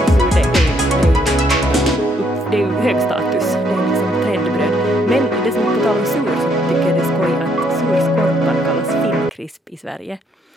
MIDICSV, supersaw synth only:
0, 0, Header, 1, 2, 480
1, 0, Start_track
1, 0, Key_signature, 5, "minor"
1, 0, Tempo, 476190
1, 76, Time_signature, 4, 2, 24, 8
1, 9367, End_track
2, 0, Start_track
2, 0, Title_t, "Supersaw synth"
2, 0, Program_c, 0, 81
2, 77, Note_on_c, 0, 49, 94
2, 77, Note_on_c, 0, 56, 84
2, 77, Note_on_c, 0, 59, 81
2, 77, Note_on_c, 0, 61, 80
2, 77, Note_on_c, 0, 64, 83
2, 77, Note_on_c, 0, 71, 97
2, 288, Note_off_c, 0, 49, 0
2, 288, Note_off_c, 0, 56, 0
2, 288, Note_off_c, 0, 59, 0
2, 288, Note_off_c, 0, 61, 0
2, 288, Note_off_c, 0, 64, 0
2, 288, Note_off_c, 0, 71, 0
2, 316, Note_on_c, 0, 59, 84
2, 316, Note_on_c, 0, 61, 82
2, 316, Note_on_c, 0, 71, 100
2, 317, Note_on_c, 0, 49, 87
2, 317, Note_on_c, 0, 56, 79
2, 317, Note_on_c, 0, 64, 83
2, 457, Note_off_c, 0, 49, 0
2, 457, Note_off_c, 0, 56, 0
2, 457, Note_off_c, 0, 59, 0
2, 457, Note_off_c, 0, 61, 0
2, 457, Note_off_c, 0, 71, 0
2, 458, Note_off_c, 0, 64, 0
2, 556, Note_on_c, 0, 49, 74
2, 556, Note_on_c, 0, 71, 82
2, 557, Note_on_c, 0, 56, 66
2, 557, Note_on_c, 0, 59, 68
2, 557, Note_on_c, 0, 61, 70
2, 557, Note_on_c, 0, 64, 66
2, 760, Note_off_c, 0, 49, 0
2, 760, Note_off_c, 0, 71, 0
2, 761, Note_off_c, 0, 56, 0
2, 761, Note_off_c, 0, 59, 0
2, 761, Note_off_c, 0, 61, 0
2, 761, Note_off_c, 0, 64, 0
2, 795, Note_on_c, 0, 49, 94
2, 795, Note_on_c, 0, 61, 84
2, 795, Note_on_c, 0, 64, 89
2, 795, Note_on_c, 0, 71, 108
2, 796, Note_on_c, 0, 56, 85
2, 796, Note_on_c, 0, 59, 86
2, 887, Note_off_c, 0, 49, 0
2, 888, Note_off_c, 0, 56, 0
2, 888, Note_off_c, 0, 59, 0
2, 888, Note_off_c, 0, 61, 0
2, 888, Note_off_c, 0, 64, 0
2, 888, Note_off_c, 0, 71, 0
2, 916, Note_on_c, 0, 56, 84
2, 916, Note_on_c, 0, 59, 82
2, 916, Note_on_c, 0, 61, 80
2, 916, Note_on_c, 0, 71, 98
2, 917, Note_on_c, 0, 49, 91
2, 917, Note_on_c, 0, 64, 82
2, 1007, Note_off_c, 0, 49, 0
2, 1007, Note_off_c, 0, 56, 0
2, 1007, Note_off_c, 0, 59, 0
2, 1007, Note_off_c, 0, 61, 0
2, 1007, Note_off_c, 0, 64, 0
2, 1007, Note_off_c, 0, 71, 0
2, 1036, Note_on_c, 0, 49, 94
2, 1036, Note_on_c, 0, 56, 89
2, 1036, Note_on_c, 0, 59, 88
2, 1036, Note_on_c, 0, 61, 89
2, 1036, Note_on_c, 0, 64, 86
2, 1036, Note_on_c, 0, 71, 103
2, 1177, Note_off_c, 0, 49, 0
2, 1177, Note_off_c, 0, 56, 0
2, 1177, Note_off_c, 0, 59, 0
2, 1177, Note_off_c, 0, 61, 0
2, 1177, Note_off_c, 0, 64, 0
2, 1177, Note_off_c, 0, 71, 0
2, 1274, Note_on_c, 0, 49, 96
2, 1274, Note_on_c, 0, 56, 92
2, 1274, Note_on_c, 0, 71, 109
2, 1275, Note_on_c, 0, 59, 88
2, 1275, Note_on_c, 0, 61, 87
2, 1275, Note_on_c, 0, 64, 87
2, 1416, Note_off_c, 0, 49, 0
2, 1416, Note_off_c, 0, 56, 0
2, 1416, Note_off_c, 0, 61, 0
2, 1416, Note_off_c, 0, 64, 0
2, 1416, Note_off_c, 0, 71, 0
2, 1417, Note_off_c, 0, 59, 0
2, 1515, Note_on_c, 0, 49, 81
2, 1515, Note_on_c, 0, 56, 72
2, 1515, Note_on_c, 0, 59, 72
2, 1515, Note_on_c, 0, 61, 74
2, 1515, Note_on_c, 0, 64, 76
2, 1515, Note_on_c, 0, 71, 88
2, 1656, Note_off_c, 0, 61, 0
2, 1657, Note_off_c, 0, 49, 0
2, 1657, Note_off_c, 0, 56, 0
2, 1657, Note_off_c, 0, 59, 0
2, 1657, Note_off_c, 0, 64, 0
2, 1657, Note_off_c, 0, 71, 0
2, 1755, Note_on_c, 0, 61, 73
2, 1756, Note_on_c, 0, 44, 81
2, 1756, Note_on_c, 0, 56, 75
2, 1756, Note_on_c, 0, 59, 74
2, 1756, Note_on_c, 0, 64, 71
2, 1756, Note_on_c, 0, 71, 89
2, 1859, Note_off_c, 0, 44, 0
2, 1859, Note_off_c, 0, 56, 0
2, 1859, Note_off_c, 0, 59, 0
2, 1859, Note_off_c, 0, 61, 0
2, 1859, Note_off_c, 0, 64, 0
2, 1859, Note_off_c, 0, 71, 0
2, 1875, Note_on_c, 0, 61, 70
2, 1876, Note_on_c, 0, 44, 79
2, 1876, Note_on_c, 0, 56, 70
2, 1876, Note_on_c, 0, 59, 70
2, 1876, Note_on_c, 0, 64, 73
2, 1876, Note_on_c, 0, 71, 86
2, 1967, Note_off_c, 0, 44, 0
2, 1967, Note_off_c, 0, 56, 0
2, 1967, Note_off_c, 0, 59, 0
2, 1967, Note_off_c, 0, 61, 0
2, 1967, Note_off_c, 0, 64, 0
2, 1967, Note_off_c, 0, 71, 0
2, 1994, Note_on_c, 0, 56, 77
2, 1995, Note_on_c, 0, 44, 84
2, 1995, Note_on_c, 0, 59, 77
2, 1995, Note_on_c, 0, 63, 78
2, 1995, Note_on_c, 0, 66, 78
2, 1995, Note_on_c, 0, 71, 93
2, 2207, Note_off_c, 0, 44, 0
2, 2207, Note_off_c, 0, 56, 0
2, 2207, Note_off_c, 0, 59, 0
2, 2207, Note_off_c, 0, 63, 0
2, 2207, Note_off_c, 0, 66, 0
2, 2207, Note_off_c, 0, 71, 0
2, 2235, Note_on_c, 0, 44, 82
2, 2235, Note_on_c, 0, 56, 74
2, 2235, Note_on_c, 0, 59, 80
2, 2235, Note_on_c, 0, 63, 74
2, 2235, Note_on_c, 0, 66, 77
2, 2236, Note_on_c, 0, 71, 96
2, 2377, Note_off_c, 0, 44, 0
2, 2377, Note_off_c, 0, 56, 0
2, 2377, Note_off_c, 0, 59, 0
2, 2377, Note_off_c, 0, 63, 0
2, 2377, Note_off_c, 0, 66, 0
2, 2377, Note_off_c, 0, 71, 0
2, 2476, Note_on_c, 0, 44, 68
2, 2476, Note_on_c, 0, 56, 64
2, 2476, Note_on_c, 0, 59, 64
2, 2476, Note_on_c, 0, 63, 63
2, 2476, Note_on_c, 0, 66, 64
2, 2476, Note_on_c, 0, 71, 76
2, 2680, Note_off_c, 0, 44, 0
2, 2680, Note_off_c, 0, 56, 0
2, 2680, Note_off_c, 0, 59, 0
2, 2680, Note_off_c, 0, 63, 0
2, 2680, Note_off_c, 0, 66, 0
2, 2680, Note_off_c, 0, 71, 0
2, 2715, Note_on_c, 0, 44, 90
2, 2715, Note_on_c, 0, 56, 82
2, 2715, Note_on_c, 0, 59, 80
2, 2715, Note_on_c, 0, 63, 82
2, 2715, Note_on_c, 0, 66, 86
2, 2715, Note_on_c, 0, 71, 99
2, 2807, Note_off_c, 0, 44, 0
2, 2807, Note_off_c, 0, 56, 0
2, 2807, Note_off_c, 0, 71, 0
2, 2808, Note_off_c, 0, 59, 0
2, 2808, Note_off_c, 0, 63, 0
2, 2808, Note_off_c, 0, 66, 0
2, 2836, Note_on_c, 0, 59, 76
2, 2837, Note_on_c, 0, 44, 85
2, 2837, Note_on_c, 0, 56, 79
2, 2837, Note_on_c, 0, 63, 74
2, 2837, Note_on_c, 0, 66, 78
2, 2837, Note_on_c, 0, 71, 92
2, 2927, Note_off_c, 0, 44, 0
2, 2927, Note_off_c, 0, 56, 0
2, 2927, Note_off_c, 0, 59, 0
2, 2927, Note_off_c, 0, 63, 0
2, 2927, Note_off_c, 0, 66, 0
2, 2927, Note_off_c, 0, 71, 0
2, 2956, Note_on_c, 0, 44, 91
2, 2956, Note_on_c, 0, 56, 81
2, 2956, Note_on_c, 0, 59, 83
2, 2956, Note_on_c, 0, 63, 83
2, 2956, Note_on_c, 0, 66, 82
2, 2956, Note_on_c, 0, 71, 97
2, 3097, Note_off_c, 0, 44, 0
2, 3097, Note_off_c, 0, 56, 0
2, 3097, Note_off_c, 0, 59, 0
2, 3097, Note_off_c, 0, 63, 0
2, 3097, Note_off_c, 0, 66, 0
2, 3097, Note_off_c, 0, 71, 0
2, 3196, Note_on_c, 0, 44, 91
2, 3196, Note_on_c, 0, 56, 83
2, 3196, Note_on_c, 0, 59, 85
2, 3196, Note_on_c, 0, 63, 82
2, 3196, Note_on_c, 0, 66, 80
2, 3196, Note_on_c, 0, 71, 101
2, 3337, Note_off_c, 0, 44, 0
2, 3337, Note_off_c, 0, 56, 0
2, 3337, Note_off_c, 0, 59, 0
2, 3337, Note_off_c, 0, 63, 0
2, 3337, Note_off_c, 0, 66, 0
2, 3337, Note_off_c, 0, 71, 0
2, 3436, Note_on_c, 0, 63, 67
2, 3437, Note_on_c, 0, 44, 73
2, 3437, Note_on_c, 0, 56, 71
2, 3437, Note_on_c, 0, 59, 67
2, 3437, Note_on_c, 0, 66, 69
2, 3437, Note_on_c, 0, 71, 84
2, 3577, Note_off_c, 0, 44, 0
2, 3577, Note_off_c, 0, 59, 0
2, 3577, Note_off_c, 0, 63, 0
2, 3577, Note_off_c, 0, 66, 0
2, 3577, Note_off_c, 0, 71, 0
2, 3578, Note_off_c, 0, 56, 0
2, 3675, Note_on_c, 0, 44, 77
2, 3675, Note_on_c, 0, 59, 67
2, 3675, Note_on_c, 0, 63, 70
2, 3675, Note_on_c, 0, 66, 67
2, 3675, Note_on_c, 0, 71, 84
2, 3676, Note_on_c, 0, 56, 68
2, 3779, Note_off_c, 0, 44, 0
2, 3779, Note_off_c, 0, 56, 0
2, 3779, Note_off_c, 0, 59, 0
2, 3779, Note_off_c, 0, 63, 0
2, 3779, Note_off_c, 0, 66, 0
2, 3779, Note_off_c, 0, 71, 0
2, 3797, Note_on_c, 0, 44, 77
2, 3797, Note_on_c, 0, 56, 68
2, 3797, Note_on_c, 0, 59, 67
2, 3797, Note_on_c, 0, 63, 67
2, 3797, Note_on_c, 0, 66, 67
2, 3797, Note_on_c, 0, 71, 85
2, 3887, Note_off_c, 0, 44, 0
2, 3887, Note_off_c, 0, 56, 0
2, 3887, Note_off_c, 0, 59, 0
2, 3887, Note_off_c, 0, 63, 0
2, 3887, Note_off_c, 0, 66, 0
2, 3887, Note_off_c, 0, 71, 0
2, 3915, Note_on_c, 0, 71, 92
2, 3916, Note_on_c, 0, 44, 84
2, 3916, Note_on_c, 0, 56, 78
2, 3916, Note_on_c, 0, 59, 77
2, 3916, Note_on_c, 0, 63, 77
2, 3916, Note_on_c, 0, 66, 79
2, 4127, Note_off_c, 0, 44, 0
2, 4127, Note_off_c, 0, 56, 0
2, 4127, Note_off_c, 0, 59, 0
2, 4127, Note_off_c, 0, 63, 0
2, 4127, Note_off_c, 0, 66, 0
2, 4127, Note_off_c, 0, 71, 0
2, 4155, Note_on_c, 0, 44, 84
2, 4155, Note_on_c, 0, 56, 76
2, 4155, Note_on_c, 0, 59, 77
2, 4155, Note_on_c, 0, 63, 76
2, 4155, Note_on_c, 0, 66, 76
2, 4155, Note_on_c, 0, 71, 96
2, 4296, Note_off_c, 0, 56, 0
2, 4296, Note_off_c, 0, 66, 0
2, 4296, Note_off_c, 0, 71, 0
2, 4297, Note_off_c, 0, 44, 0
2, 4297, Note_off_c, 0, 59, 0
2, 4297, Note_off_c, 0, 63, 0
2, 4395, Note_on_c, 0, 44, 70
2, 4395, Note_on_c, 0, 56, 66
2, 4395, Note_on_c, 0, 59, 63
2, 4395, Note_on_c, 0, 63, 64
2, 4395, Note_on_c, 0, 66, 63
2, 4395, Note_on_c, 0, 71, 78
2, 4600, Note_off_c, 0, 44, 0
2, 4600, Note_off_c, 0, 56, 0
2, 4600, Note_off_c, 0, 59, 0
2, 4600, Note_off_c, 0, 63, 0
2, 4600, Note_off_c, 0, 66, 0
2, 4600, Note_off_c, 0, 71, 0
2, 4635, Note_on_c, 0, 44, 92
2, 4635, Note_on_c, 0, 56, 86
2, 4635, Note_on_c, 0, 66, 82
2, 4636, Note_on_c, 0, 59, 83
2, 4636, Note_on_c, 0, 63, 84
2, 4636, Note_on_c, 0, 71, 98
2, 4728, Note_off_c, 0, 44, 0
2, 4728, Note_off_c, 0, 56, 0
2, 4728, Note_off_c, 0, 59, 0
2, 4728, Note_off_c, 0, 63, 0
2, 4728, Note_off_c, 0, 66, 0
2, 4728, Note_off_c, 0, 71, 0
2, 4757, Note_on_c, 0, 44, 86
2, 4757, Note_on_c, 0, 56, 76
2, 4757, Note_on_c, 0, 59, 77
2, 4757, Note_on_c, 0, 63, 78
2, 4757, Note_on_c, 0, 66, 75
2, 4757, Note_on_c, 0, 71, 92
2, 4847, Note_off_c, 0, 44, 0
2, 4847, Note_off_c, 0, 56, 0
2, 4847, Note_off_c, 0, 59, 0
2, 4847, Note_off_c, 0, 63, 0
2, 4847, Note_off_c, 0, 66, 0
2, 4847, Note_off_c, 0, 71, 0
2, 4875, Note_on_c, 0, 59, 82
2, 4876, Note_on_c, 0, 44, 88
2, 4876, Note_on_c, 0, 56, 79
2, 4876, Note_on_c, 0, 63, 82
2, 4876, Note_on_c, 0, 66, 78
2, 4876, Note_on_c, 0, 71, 97
2, 5017, Note_off_c, 0, 44, 0
2, 5017, Note_off_c, 0, 56, 0
2, 5017, Note_off_c, 0, 59, 0
2, 5017, Note_off_c, 0, 63, 0
2, 5017, Note_off_c, 0, 66, 0
2, 5017, Note_off_c, 0, 71, 0
2, 5114, Note_on_c, 0, 56, 83
2, 5115, Note_on_c, 0, 44, 92
2, 5115, Note_on_c, 0, 59, 84
2, 5115, Note_on_c, 0, 63, 85
2, 5115, Note_on_c, 0, 66, 82
2, 5115, Note_on_c, 0, 71, 105
2, 5256, Note_off_c, 0, 56, 0
2, 5256, Note_off_c, 0, 59, 0
2, 5256, Note_off_c, 0, 63, 0
2, 5256, Note_off_c, 0, 66, 0
2, 5256, Note_off_c, 0, 71, 0
2, 5257, Note_off_c, 0, 44, 0
2, 5354, Note_on_c, 0, 44, 78
2, 5354, Note_on_c, 0, 71, 83
2, 5355, Note_on_c, 0, 56, 68
2, 5355, Note_on_c, 0, 59, 67
2, 5355, Note_on_c, 0, 63, 66
2, 5355, Note_on_c, 0, 66, 68
2, 5496, Note_off_c, 0, 44, 0
2, 5496, Note_off_c, 0, 56, 0
2, 5496, Note_off_c, 0, 66, 0
2, 5496, Note_off_c, 0, 71, 0
2, 5497, Note_off_c, 0, 59, 0
2, 5497, Note_off_c, 0, 63, 0
2, 5594, Note_on_c, 0, 49, 78
2, 5594, Note_on_c, 0, 63, 66
2, 5594, Note_on_c, 0, 71, 80
2, 5595, Note_on_c, 0, 56, 69
2, 5595, Note_on_c, 0, 59, 68
2, 5595, Note_on_c, 0, 66, 67
2, 5698, Note_off_c, 0, 49, 0
2, 5698, Note_off_c, 0, 56, 0
2, 5698, Note_off_c, 0, 59, 0
2, 5698, Note_off_c, 0, 63, 0
2, 5698, Note_off_c, 0, 66, 0
2, 5698, Note_off_c, 0, 71, 0
2, 5715, Note_on_c, 0, 59, 68
2, 5716, Note_on_c, 0, 49, 75
2, 5716, Note_on_c, 0, 56, 67
2, 5716, Note_on_c, 0, 63, 69
2, 5716, Note_on_c, 0, 66, 70
2, 5716, Note_on_c, 0, 71, 84
2, 5806, Note_off_c, 0, 59, 0
2, 5807, Note_off_c, 0, 49, 0
2, 5807, Note_off_c, 0, 56, 0
2, 5807, Note_off_c, 0, 63, 0
2, 5807, Note_off_c, 0, 66, 0
2, 5807, Note_off_c, 0, 71, 0
2, 5834, Note_on_c, 0, 49, 85
2, 5834, Note_on_c, 0, 56, 82
2, 5834, Note_on_c, 0, 64, 78
2, 5834, Note_on_c, 0, 71, 92
2, 5835, Note_on_c, 0, 59, 78
2, 5835, Note_on_c, 0, 61, 78
2, 6046, Note_off_c, 0, 49, 0
2, 6046, Note_off_c, 0, 56, 0
2, 6046, Note_off_c, 0, 71, 0
2, 6047, Note_off_c, 0, 59, 0
2, 6047, Note_off_c, 0, 61, 0
2, 6047, Note_off_c, 0, 64, 0
2, 6074, Note_on_c, 0, 49, 84
2, 6074, Note_on_c, 0, 56, 81
2, 6074, Note_on_c, 0, 59, 78
2, 6074, Note_on_c, 0, 61, 80
2, 6074, Note_on_c, 0, 71, 94
2, 6075, Note_on_c, 0, 64, 80
2, 6216, Note_off_c, 0, 49, 0
2, 6216, Note_off_c, 0, 56, 0
2, 6216, Note_off_c, 0, 59, 0
2, 6216, Note_off_c, 0, 61, 0
2, 6216, Note_off_c, 0, 64, 0
2, 6216, Note_off_c, 0, 71, 0
2, 6313, Note_on_c, 0, 49, 70
2, 6313, Note_on_c, 0, 61, 61
2, 6313, Note_on_c, 0, 71, 77
2, 6314, Note_on_c, 0, 56, 65
2, 6314, Note_on_c, 0, 59, 63
2, 6314, Note_on_c, 0, 64, 65
2, 6519, Note_off_c, 0, 49, 0
2, 6519, Note_off_c, 0, 56, 0
2, 6519, Note_off_c, 0, 59, 0
2, 6519, Note_off_c, 0, 61, 0
2, 6519, Note_off_c, 0, 64, 0
2, 6519, Note_off_c, 0, 71, 0
2, 6552, Note_on_c, 0, 49, 92
2, 6552, Note_on_c, 0, 71, 101
2, 6553, Note_on_c, 0, 56, 82
2, 6553, Note_on_c, 0, 59, 84
2, 6553, Note_on_c, 0, 61, 84
2, 6553, Note_on_c, 0, 64, 83
2, 6646, Note_off_c, 0, 49, 0
2, 6646, Note_off_c, 0, 56, 0
2, 6646, Note_off_c, 0, 61, 0
2, 6646, Note_off_c, 0, 64, 0
2, 6646, Note_off_c, 0, 71, 0
2, 6647, Note_off_c, 0, 59, 0
2, 6675, Note_on_c, 0, 59, 75
2, 6676, Note_on_c, 0, 49, 85
2, 6676, Note_on_c, 0, 56, 78
2, 6676, Note_on_c, 0, 61, 80
2, 6676, Note_on_c, 0, 64, 77
2, 6676, Note_on_c, 0, 71, 94
2, 6767, Note_off_c, 0, 49, 0
2, 6767, Note_off_c, 0, 56, 0
2, 6767, Note_off_c, 0, 59, 0
2, 6767, Note_off_c, 0, 61, 0
2, 6767, Note_off_c, 0, 64, 0
2, 6767, Note_off_c, 0, 71, 0
2, 6793, Note_on_c, 0, 56, 82
2, 6793, Note_on_c, 0, 59, 84
2, 6793, Note_on_c, 0, 71, 98
2, 6794, Note_on_c, 0, 49, 91
2, 6794, Note_on_c, 0, 61, 82
2, 6794, Note_on_c, 0, 64, 81
2, 6936, Note_off_c, 0, 49, 0
2, 6936, Note_off_c, 0, 56, 0
2, 6936, Note_off_c, 0, 59, 0
2, 6936, Note_off_c, 0, 61, 0
2, 6936, Note_off_c, 0, 64, 0
2, 6936, Note_off_c, 0, 71, 0
2, 7033, Note_on_c, 0, 49, 92
2, 7033, Note_on_c, 0, 56, 85
2, 7033, Note_on_c, 0, 59, 82
2, 7033, Note_on_c, 0, 61, 83
2, 7033, Note_on_c, 0, 64, 85
2, 7033, Note_on_c, 0, 71, 104
2, 7175, Note_off_c, 0, 49, 0
2, 7175, Note_off_c, 0, 64, 0
2, 7176, Note_off_c, 0, 56, 0
2, 7176, Note_off_c, 0, 59, 0
2, 7176, Note_off_c, 0, 61, 0
2, 7176, Note_off_c, 0, 71, 0
2, 7273, Note_on_c, 0, 49, 74
2, 7273, Note_on_c, 0, 59, 68
2, 7273, Note_on_c, 0, 61, 69
2, 7273, Note_on_c, 0, 64, 71
2, 7273, Note_on_c, 0, 71, 86
2, 7274, Note_on_c, 0, 56, 67
2, 7416, Note_off_c, 0, 49, 0
2, 7416, Note_off_c, 0, 56, 0
2, 7416, Note_off_c, 0, 59, 0
2, 7416, Note_off_c, 0, 61, 0
2, 7416, Note_off_c, 0, 64, 0
2, 7416, Note_off_c, 0, 71, 0
2, 7514, Note_on_c, 0, 49, 78
2, 7514, Note_on_c, 0, 56, 67
2, 7514, Note_on_c, 0, 59, 70
2, 7514, Note_on_c, 0, 61, 68
2, 7514, Note_on_c, 0, 64, 69
2, 7514, Note_on_c, 0, 71, 84
2, 7618, Note_off_c, 0, 49, 0
2, 7618, Note_off_c, 0, 56, 0
2, 7618, Note_off_c, 0, 59, 0
2, 7618, Note_off_c, 0, 61, 0
2, 7618, Note_off_c, 0, 64, 0
2, 7618, Note_off_c, 0, 71, 0
2, 7635, Note_on_c, 0, 49, 72
2, 7635, Note_on_c, 0, 56, 67
2, 7635, Note_on_c, 0, 61, 67
2, 7635, Note_on_c, 0, 64, 69
2, 7635, Note_on_c, 0, 71, 82
2, 7636, Note_on_c, 0, 59, 67
2, 7726, Note_off_c, 0, 49, 0
2, 7726, Note_off_c, 0, 56, 0
2, 7726, Note_off_c, 0, 61, 0
2, 7726, Note_off_c, 0, 64, 0
2, 7726, Note_off_c, 0, 71, 0
2, 7727, Note_off_c, 0, 59, 0
2, 7755, Note_on_c, 0, 49, 84
2, 7755, Note_on_c, 0, 56, 82
2, 7755, Note_on_c, 0, 59, 78
2, 7755, Note_on_c, 0, 61, 81
2, 7755, Note_on_c, 0, 64, 80
2, 7755, Note_on_c, 0, 71, 91
2, 7967, Note_off_c, 0, 49, 0
2, 7967, Note_off_c, 0, 56, 0
2, 7967, Note_off_c, 0, 59, 0
2, 7967, Note_off_c, 0, 61, 0
2, 7967, Note_off_c, 0, 64, 0
2, 7967, Note_off_c, 0, 71, 0
2, 7995, Note_on_c, 0, 49, 85
2, 7995, Note_on_c, 0, 56, 79
2, 7995, Note_on_c, 0, 59, 79
2, 7995, Note_on_c, 0, 61, 77
2, 7995, Note_on_c, 0, 64, 80
2, 7995, Note_on_c, 0, 71, 95
2, 8136, Note_off_c, 0, 49, 0
2, 8136, Note_off_c, 0, 56, 0
2, 8136, Note_off_c, 0, 59, 0
2, 8136, Note_off_c, 0, 61, 0
2, 8136, Note_off_c, 0, 71, 0
2, 8137, Note_off_c, 0, 64, 0
2, 8235, Note_on_c, 0, 49, 69
2, 8235, Note_on_c, 0, 56, 66
2, 8235, Note_on_c, 0, 59, 66
2, 8235, Note_on_c, 0, 61, 63
2, 8235, Note_on_c, 0, 64, 62
2, 8235, Note_on_c, 0, 71, 78
2, 8440, Note_off_c, 0, 49, 0
2, 8440, Note_off_c, 0, 56, 0
2, 8440, Note_off_c, 0, 59, 0
2, 8440, Note_off_c, 0, 61, 0
2, 8440, Note_off_c, 0, 64, 0
2, 8440, Note_off_c, 0, 71, 0
2, 8475, Note_on_c, 0, 49, 90
2, 8475, Note_on_c, 0, 56, 84
2, 8475, Note_on_c, 0, 59, 83
2, 8475, Note_on_c, 0, 61, 87
2, 8475, Note_on_c, 0, 64, 83
2, 8475, Note_on_c, 0, 71, 101
2, 8567, Note_off_c, 0, 56, 0
2, 8567, Note_off_c, 0, 59, 0
2, 8567, Note_off_c, 0, 61, 0
2, 8568, Note_off_c, 0, 49, 0
2, 8568, Note_off_c, 0, 64, 0
2, 8568, Note_off_c, 0, 71, 0
2, 8595, Note_on_c, 0, 56, 78
2, 8595, Note_on_c, 0, 59, 77
2, 8595, Note_on_c, 0, 64, 79
2, 8595, Note_on_c, 0, 71, 90
2, 8596, Note_on_c, 0, 49, 85
2, 8596, Note_on_c, 0, 61, 76
2, 8686, Note_off_c, 0, 56, 0
2, 8686, Note_off_c, 0, 59, 0
2, 8686, Note_off_c, 0, 64, 0
2, 8686, Note_off_c, 0, 71, 0
2, 8687, Note_off_c, 0, 49, 0
2, 8687, Note_off_c, 0, 61, 0
2, 8715, Note_on_c, 0, 59, 82
2, 8716, Note_on_c, 0, 49, 89
2, 8716, Note_on_c, 0, 56, 78
2, 8716, Note_on_c, 0, 61, 82
2, 8716, Note_on_c, 0, 64, 81
2, 8716, Note_on_c, 0, 71, 98
2, 8857, Note_off_c, 0, 49, 0
2, 8857, Note_off_c, 0, 56, 0
2, 8857, Note_off_c, 0, 59, 0
2, 8857, Note_off_c, 0, 61, 0
2, 8857, Note_off_c, 0, 64, 0
2, 8857, Note_off_c, 0, 71, 0
2, 8955, Note_on_c, 0, 49, 92
2, 8955, Note_on_c, 0, 56, 88
2, 8955, Note_on_c, 0, 59, 80
2, 8955, Note_on_c, 0, 61, 85
2, 8955, Note_on_c, 0, 64, 84
2, 8955, Note_on_c, 0, 71, 100
2, 9096, Note_off_c, 0, 56, 0
2, 9096, Note_off_c, 0, 59, 0
2, 9096, Note_off_c, 0, 61, 0
2, 9096, Note_off_c, 0, 64, 0
2, 9097, Note_off_c, 0, 49, 0
2, 9097, Note_off_c, 0, 71, 0
2, 9194, Note_on_c, 0, 64, 69
2, 9195, Note_on_c, 0, 49, 75
2, 9195, Note_on_c, 0, 56, 68
2, 9195, Note_on_c, 0, 59, 68
2, 9195, Note_on_c, 0, 61, 72
2, 9195, Note_on_c, 0, 71, 84
2, 9336, Note_off_c, 0, 49, 0
2, 9336, Note_off_c, 0, 56, 0
2, 9336, Note_off_c, 0, 59, 0
2, 9336, Note_off_c, 0, 61, 0
2, 9336, Note_off_c, 0, 64, 0
2, 9336, Note_off_c, 0, 71, 0
2, 9367, End_track
0, 0, End_of_file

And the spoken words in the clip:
och surdeg det är ju, det är ju ja upp, det är ju hög status, det är ju liksom trendbröd. Men det som, på tal om sur så tycker jag det är skoj att surskorpan kallas finnkrisp i Sverige.